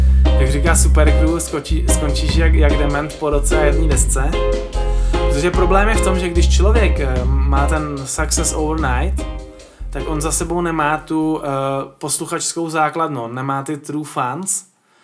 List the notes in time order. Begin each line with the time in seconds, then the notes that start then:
Already playing: C2
0.25 D#4 G4 C5, closed hi-hat
0.46 A#1, closed hi-hat
0.66 C2, kick, cross-stick, closed hi-hat
1.06 D#4 G4 C5, closed hi-hat
1.27 closed hi-hat
1.47 closed hi-hat
1.70 A#1
1.88 A#1 D#4 G4 C5, closed hi-hat
2.09 closed hi-hat
2.29 C2, kick, cross-stick, closed hi-hat
2.69 G1 D#4 G4 C5, closed hi-hat
2.90 closed hi-hat
3.10 closed hi-hat
3.32 F1
3.51 G#1 F4 G#4 C5, closed hi-hat
3.72 closed hi-hat
3.91 G1, kick, cross-stick, closed hi-hat
4.32 F1 F4 G#4 C5, closed hi-hat
4.52 cross-stick, closed hi-hat
4.73 F1 F3 C4 G#4, closed hi-hat
5.13 G#1 F3 C4 F4 G#4 C5, closed hi-hat
5.34 closed hi-hat
5.53 F1 F3 C4 G#4, kick, cross-stick, closed hi-hat
5.94 A#1 F4 G#4 C5, closed hi-hat
6.14 closed hi-hat
6.35 C2, closed hi-hat
6.75 D#4 G4 C5, closed hi-hat
6.97 A#1, closed hi-hat
7.16 C2, kick, cross-stick, closed hi-hat
7.56 D#4 G4 C5, closed hi-hat
7.76 closed hi-hat
7.97 closed hi-hat
8.18 A#1
8.37 A#1 D#4 G4 C5, closed hi-hat
8.59 closed hi-hat
8.78 C2, kick, cross-stick, closed hi-hat
9.18 G1 D#4 G4 C5, closed hi-hat
9.39 closed hi-hat
9.59 closed hi-hat
9.80 F1
9.99 G#1 F4 G#4 C5, closed hi-hat
10.21 closed hi-hat
10.40 G1, kick, cross-stick, closed hi-hat
10.80 F1 F4 G#4 C5, closed hi-hat
11.01 closed hi-hat
11.21 F1, closed hi-hat
11.61 G#1 F4 G#4 C5, closed hi-hat
11.83 closed hi-hat
12.02 F1, kick, snare
12.23 snare
12.43 G1 F4 G#4 C5, snare
12.65 snare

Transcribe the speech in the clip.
jak říká Supercrew, skočí, skončíš jak, jak dement po roce a jedné desce. Protože problém je v tom, že když člověk eh, má ten success overnight, tak on za sebou nemá tu uh, posluchačskou základnu, nemá ty true fans,